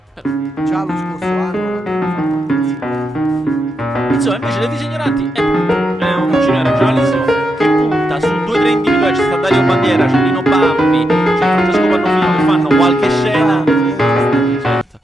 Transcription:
0.25 C#3
0.57 D#3
0.89 F3
1.22 F#3
1.54 G#3
1.86 F#3
2.02 F3
2.18 D#3
2.50 C#3
2.82 B2
3.15 D#3
3.47 C#3
3.79 A#2
3.95 B2
4.10 C#3
4.42 A#2
5.06 C#3
5.38 D#3 G#4
5.54 F3
5.69 F#3 A#4
6.02 F3 C5
6.17 D#3
6.33 C#3 C#5
6.48 C3
6.65 A#2 D#5
6.81 C3
6.97 C#3 C#5
7.13 C5
7.28 A#4
7.60 D#3 G#4
7.91 F#4
8.23 F3 A#4
8.55 D#3 G#4
8.87 C#3 F4
9.02 F#4
9.19 G#4
9.51 C3 F4
9.67 A#2
9.83 G#2
9.99 C3
10.14 C#3 F#4
10.46 C#3 G#4
10.62 A#4
10.78 D#3 B4
11.10 F3 A#4
11.26 G#4
11.42 F#3 F#4
11.58 F4
11.74 G#3 D#4
11.90 F4
12.05 F#3 F#4
12.22 F3
12.38 D#3
12.71 C#3 G#4
13.03 B2
13.34 D#3 B4
13.67 C#3 A#4
13.99 A#2 G#4
14.16 B2
14.33 C#3
14.65 A#2 F#4

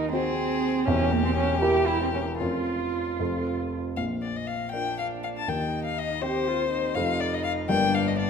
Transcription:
Already playing: D#2 D#3 D#4
0.12 C4 F#4 G#4 C5
0.86 E1 E2 C#4 G4
1.11 A#3
1.25 C4
1.36 C#4
1.61 E4 G4 A#4
1.87 E4
2.02 C4
2.15 C#4
2.40 F1 F2 C#4 F4 A#4
3.19 F1 F2 C4 F4 A4
3.97 A#1 A#2 F5
4.22 D5
4.36 D#5
4.47 F5
4.72 D4 F4 A#4 G5
4.99 F5
5.24 F5
5.38 A5
5.48 D#2 D#3 D#4 G5
5.85 F5
5.99 D#5
6.22 C4 G4 C5
6.48 F4
6.70 D#4
6.95 F1 F2 C4 F4 A4 F5
7.20 D5
7.34 D#5
7.44 F5
7.69 G1 G2 A#3 D4 A#4 G5
7.94 F5
8.08 D#5
8.19 D5

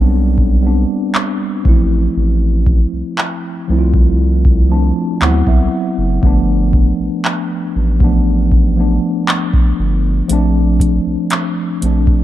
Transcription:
Already playing: B1 G3 B3 C4 D4
0.38 kick
0.62 G3 B3 C4
0.67 D4
1.15 clap
1.64 A1 F3 A3 C4, kick
1.69 E4
2.17 A1
2.67 kick
2.93 C2
3.18 clap
3.68 C2 F3 A3 C4
3.72 E4
3.79 F4
3.94 kick
4.45 kick
4.69 F3 A3 C4 A5
4.74 D4
5.20 D2 E3 B3 C4 F#5, clap
5.25 F#3 E4
5.47 C2 E5, kick
5.98 F#1
6.22 G1 F3 A3 B3, kick
6.27 D4
6.73 kick
6.99 A1
7.25 clap
7.76 A1
7.99 F3 A3 B3, kick
8.04 D4
8.52 kick
8.76 F3 A3 B3
8.80 D4
9.29 clap
9.54 kick
9.79 G1
10.28 A#1 F3 A3 C4, closed hi-hat
10.33 D4
10.80 kick, closed hi-hat
11.06 A#1
11.30 clap, closed hi-hat
11.81 A#1 F3 A3 C4, closed hi-hat
11.86 D4
12.07 kick

